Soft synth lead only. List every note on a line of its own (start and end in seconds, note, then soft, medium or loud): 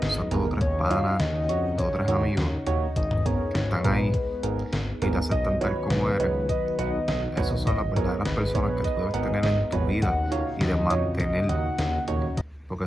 0.00 0.28 D#5 loud
0.61 0.92 C#5 loud
0.91 1.21 F5 loud
1.20 1.78 D#5 loud
1.79 2.63 C#5 medium
2.97 3.27 D#5 loud
3.26 3.86 C#5 loud
3.85 5.02 B4 loud
5.31 5.59 D#5 loud
5.61 5.92 C#5 loud
5.90 6.49 B4 loud
6.49 6.80 B4 loud
6.79 7.38 D#5 loud
7.67 7.80 D#5 loud
7.96 8.09 C#5 loud
8.26 8.53 B4 loud
9.14 9.73 D#5 loud
10.02 10.33 F#5 loud
10.32 10.62 F5 loud
10.61 11.19 D#5 loud
11.20 11.47 D#5 loud
11.49 12.04 F#5 loud
12.37 12.41 D#5 loud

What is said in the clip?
esos dos o tres panas, dos o tres amigos que están ahí y te aceptan tal como eres, esos son las verdaderas personas que tú debes tener en tu vida y de mantener porque